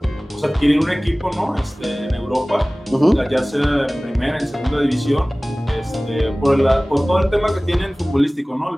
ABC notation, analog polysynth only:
X:1
M:4/4
L:1/16
Q:"Swing 16ths" 1/4=117
K:Ab
V:1 name="Analog polysynth"
z6 [E_GBc]4 [EGBc] z2 [EFAc]2 [EFAc]- | [EFAc]6 [EFAc]3 [EFAc] z4 [DEAe] z | z6 [DEAc']4 [DEAc] z2 [DEAc]2 [A,Ecg]- | [A,Ecg]6 [A,Ecg]3 [EGAc] z4 [EGAf] z |]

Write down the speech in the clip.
pues, adquirir un equipo, ¿no? Este, en Europa, Ujú. ya sea en primera, en segunda división, este, por, la- por todo el tema que tienen futbolístico, ¿no?